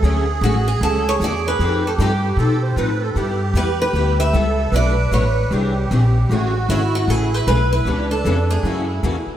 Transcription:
X:1
M:4/4
L:1/8
Q:"Swing" 1/4=153
K:A
V:1 name="Steel-string acoustic guitar"
z2 F G A c d B- | B A =G4 z2 | z2 B B2 e3 | d2 c2 z4 |
z2 E F G B B B- | B A2 G4 z |]
V:2 name="Accordion"
G8 | =G4 A =c B A | =G6 A2 | B4 =G4 |
F4 E4 | D4 E3 z |]
V:3 name="Steel-string acoustic guitar"
[D,F,A,CF] z [D,F,A,CF] z [D,F,A,CF] z [D,F,A,CF] z | [=F,=C_EA] z [F,CEA] z [F,CEA] z [F,CEA] z | [=G,B,E=G] z [G,B,EG] z [G,B,EG] z [G,B,EG] z | [B,,F,A,DF] z [B,,F,A,DF] z [E,^B,DG] z [E,B,DG] z |
[C,E,A,CG] z [C,E,A,CG] z [C,E,A,CG] z [C,E,A,CG] z | [C,E,B,C=G] z [C,E,B,CG] z [C,E,^A,CF] z [C,E,A,CF] z |]
V:4 name="Upright bass" clef=bass
D,,2 A,,,2 C,,2 E,,2 | =F,,2 =G,,2 B,,2 A,,2 | =G,,2 E,,2 D,,2 C,,2 | B,,,2 A,,,2 ^B,,,2 _B,,,2 |
A,,,2 G,,,2 A,,,2 B,,,2 | C,,2 =F,,2 ^F,,2 E,, z |]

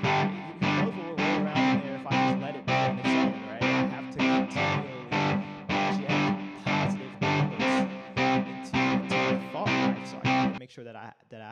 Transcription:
X:1
M:4/4
L:1/8
Q:1/4=158
K:Clyd
V:1 name="Distorted electric guitar" clef=bass
[G,,D,G,] z2 [G,,D,G,] z2 [G,,D,G,] z | [C,G,C] z2 [C,G,C] z2 [C,G,C] z | [C,G,C] z2 [C,G,C] z2 [C,G,C] z | [G,,D,G,] z2 [G,,D,G,] z2 [G,,D,G,] z |
[G,,D,G,] z2 [G,,D,G,] z2 [G,,D,G,] z | [C,G,C] z2 [C,G,C] z2 [C,G,C] z | [C,G,C] z2 [C,G,C] z2 [C,G,C] z |]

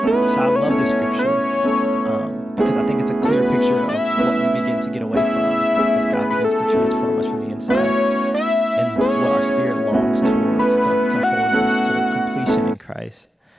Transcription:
X:1
M:4/4
L:1/16
Q:"Swing 16ths" 1/4=94
K:A
V:1 name="Analog synth lead"
B3 c c3 c6- c z2 | z4 B4 e6 z2 | e6 B B A6 z2 | c4 e4 c6 z2 |
z2 B4 f8 z2 |]
V:2 name="Grand piano"
[A,B,C^DEA]4 [A,B,CEA]4 z2 [A,B,CEA]4 z2 | [A,B,=C^CEG]4 [A,B,CEF]4 z2 [A,B,CEB]4 z2 | [A,B,CEG]4 [A,B,CEG]4 z2 [A,B,CEF]4 z2 | [A,B,CEF]6 z2 [A,B,CEG]4 z2 [A,B,CEF]2 |
[A,B,CEA]6 z2 [A,B,CEA]4 z2 [A,B,CEA]2 |]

